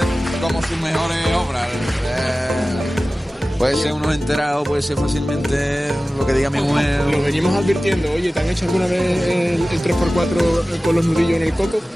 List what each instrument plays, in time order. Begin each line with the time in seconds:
0.01 fingered electric bass F1, tine electric piano A3 C4 F4 A4, clean electric guitar C5, kick, crash
0.19 shaker
0.33 clean electric guitar D5, shaker
0.49 finger snap, kick, cross-stick, shaker
0.64 shaker
0.81 shaker
0.94 fingered electric bass G1, clean electric guitar A4, finger snap, cross-stick, shaker
1.12 shaker
1.25 fingered electric bass F1, tine electric piano A3 C4 F4 A4, clean electric guitar C5, kick, shaker
1.43 shaker
1.57 shaker
1.73 fingered electric bass A1, tine electric piano A3 C4 F4 A4, shaker
1.87 fingered electric bass G1, kick, shaker
2.05 clean electric guitar A4, shaker
2.18 fingered electric bass F1, clean electric guitar C5, finger snap, cross-stick, shaker
2.35 shaker
2.49 fingered electric bass F1, tine electric piano A3 C4 F4 A4, clean electric guitar C5, shaker
2.67 shaker
2.81 clean electric guitar D5, shaker
2.97 finger snap, kick, cross-stick, shaker
3.11 shaker
3.29 shaker
3.42 fingered electric bass G1, clean electric guitar A4, finger snap, kick, cross-stick, shaker
3.60 shaker
3.73 fingered electric bass F1, tine electric piano A3 C4 F4 A4, clean electric guitar C5, shaker
3.91 shaker
4.04 clean electric guitar A4, finger snap, kick, cross-stick, shaker
4.21 fingered electric bass A1, tine electric piano A3 C4 F4 A4, shaker
4.34 clean electric guitar D5, finger snap, cross-stick, shaker
4.53 shaker
4.65 fingered electric bass F1, clean electric guitar C5, finger snap, cross-stick, shaker
4.83 clean electric guitar A4, shaker
4.97 fingered electric bass G1, tine electric piano A#3 D4 F4 A4, clean electric guitar C5, kick, shaker
5.14 shaker
5.28 clean electric guitar D5, shaker
5.44 finger snap, kick, cross-stick, shaker
5.59 shaker
5.76 shaker
5.89 fingered electric bass A1, clean electric guitar A#4, finger snap, cross-stick, shaker
6.07 shaker
6.21 fingered electric bass G1, tine electric piano A#3 D4 F4 A4, clean electric guitar C5, kick, shaker
6.38 shaker
6.52 shaker
6.68 fingered electric bass A#1, tine electric piano A#3 D4 F4 A4, shaker
6.82 fingered electric bass A1, kick, shaker
7.00 clean electric guitar A#4, shaker
7.13 fingered electric bass G1, clean electric guitar C5, finger snap, cross-stick, shaker
7.30 shaker
7.44 fingered electric bass G1, tine electric piano A#3 D4 F4 A4, clean electric guitar C5, shaker
7.62 shaker
7.76 clean electric guitar D5, shaker
7.92 finger snap, kick, cross-stick, shaker
8.06 shaker
8.23 shaker
8.37 fingered electric bass A1, clean electric guitar D5, finger snap, kick, cross-stick, shaker
8.55 shaker
8.68 tine electric piano A#3 D4 F4 A4, clean electric guitar A#4, high tom, shaker
8.86 shaker
8.99 fingered electric bass G1, clean electric guitar C5, mid tom, shaker
9.16 fingered electric bass A#1, tine electric piano A#3 D4 F4 A4, shaker
9.30 clean electric guitar A#4, mid tom, shaker
9.47 fingered electric bass G1, mid tom, shaker
9.61 fingered electric bass G1, clean electric guitar A4, floor tom, shaker
9.78 clean electric guitar G4, floor tom, shaker
9.91 fingered electric bass F1, tine electric piano A3 C4 F4 A4, clean electric guitar C5, kick, crash, shaker
10.08 high agogo, shaker
10.23 clean electric guitar D5, shaker
10.39 fingered electric bass G1, finger snap, kick, cross-stick, shaker
10.54 high agogo, shaker
10.71 shaker
10.84 fingered electric bass A1, clean electric guitar A4, finger snap, cross-stick, open hi-hat, shaker
11.02 high agogo, shaker
11.15 fingered electric bass F1, tine electric piano A3 C4 F4 A4, clean electric guitar C5, shaker
11.33 shaker
11.46 kick, shaker
11.63 tine electric piano A3 C4 F4 A4, high agogo, shaker